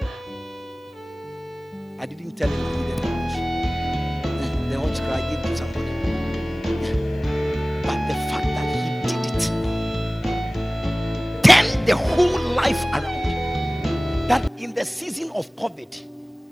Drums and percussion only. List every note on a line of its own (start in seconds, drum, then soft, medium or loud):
0.02 kick medium
0.02 crash medium
2.42 kick loud
2.42 crash loud
2.73 ride medium
3.03 snare loud
3.03 ride medium
3.33 ride medium
3.63 kick medium
3.63 ride medium
3.93 ride medium
4.24 snare loud
4.24 ride loud
4.53 kick medium
4.53 ride medium
4.84 kick loud
4.84 ride medium
5.14 ride medium
5.43 snare loud
5.43 ride loud
5.74 ride medium
6.04 kick medium
6.04 ride loud
6.34 ride medium
6.64 snare loud
6.64 ride loud
6.94 kick medium
6.94 ride medium
7.24 kick loud
7.24 ride loud
7.54 ride medium
7.83 snare loud
7.83 ride loud
8.14 ride medium
8.43 kick medium
8.43 ride medium
8.73 ride medium
9.04 snare loud
9.04 ride loud
9.34 kick medium
9.34 ride medium
9.64 kick loud
9.64 ride medium
9.94 ride medium
10.24 snare loud
10.24 ride loud
10.54 ride medium
10.84 kick medium
10.84 ride loud
11.15 ride medium
11.44 snare loud
11.44 ride loud
11.74 kick medium
11.74 ride medium
12.04 kick loud
12.04 crash medium
12.35 ride medium
12.65 snare loud
12.65 ride medium
12.94 ride medium
13.24 kick medium
13.24 ride loud
13.55 ride medium
13.84 snare loud
13.84 ride loud
14.14 kick medium
14.14 ride medium
14.43 kick loud
14.43 ride medium